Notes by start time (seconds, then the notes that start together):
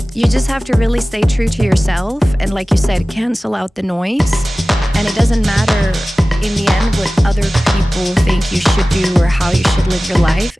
0.12 maracas
0.23 kick, maracas
0.36 high bongo
0.48 maracas
0.60 high bongo, maracas
0.73 kick, maracas
0.98 high bongo, maracas
1.11 maracas
1.22 kick, high bongo, maracas
1.47 high conga, maracas
1.60 high bongo, low conga, maracas
1.72 kick, high conga, maracas
1.85 high bongo
1.97 maracas
2.10 maracas
2.22 kick, high bongo, maracas
2.46 high bongo, maracas
2.60 maracas
2.71 kick, maracas
2.84 high bongo
2.95 high conga, maracas
3.09 high bongo, maracas
4.19 kick, cross-stick, high conga, cabasa, maracas
4.33 cross-stick, cabasa
4.45 open hi-hat, maracas
4.58 high bongo, high conga, cabasa, maracas
4.69 kick, clap, cabasa, maracas
4.83 clap, cabasa
4.94 open hi-hat, high conga, maracas
5.07 cross-stick, cabasa, maracas
5.18 kick, cabasa, maracas
5.33 cabasa
5.44 open hi-hat, high conga, maracas
5.56 high bongo, low conga, cabasa, maracas
5.69 kick, clap, cabasa, maracas
5.81 high conga, cabasa
5.94 open hi-hat, maracas
6.06 cabasa, maracas
6.18 kick, cross-stick, high conga, cabasa, maracas
6.31 cross-stick, cabasa
6.43 open hi-hat, maracas
6.56 high bongo, high conga, cabasa, maracas
6.68 kick, clap, cabasa, maracas
6.81 clap, cabasa
6.93 open hi-hat, high conga, maracas
7.06 cross-stick, cabasa, maracas
7.17 kick, cabasa, maracas
7.31 cabasa
7.41 open hi-hat, high bongo, high conga, maracas
7.54 clap, low conga, cabasa, maracas
7.67 kick, clap, cabasa, maracas
7.80 high conga, cabasa
7.92 open hi-hat, maracas
8.05 cabasa, maracas
8.16 kick, cross-stick, high conga, cabasa, maracas
8.29 cross-stick, cabasa
8.41 open hi-hat, maracas
8.54 high bongo, high conga, cabasa, maracas
8.66 kick, clap, cabasa, maracas
8.79 clap, cabasa
8.91 open hi-hat, high conga, maracas
9.04 cross-stick, cabasa, maracas
9.16 kick, cabasa, maracas
9.29 cabasa
9.40 open hi-hat, high conga, maracas
9.53 high bongo, low conga, cabasa, maracas
9.65 kick, clap, cabasa, maracas
9.78 high conga, cabasa
9.90 open hi-hat, maracas
10.04 cabasa, maracas
10.15 kick, cross-stick, high conga, cabasa, maracas
10.28 cross-stick, cabasa
10.40 open hi-hat, maracas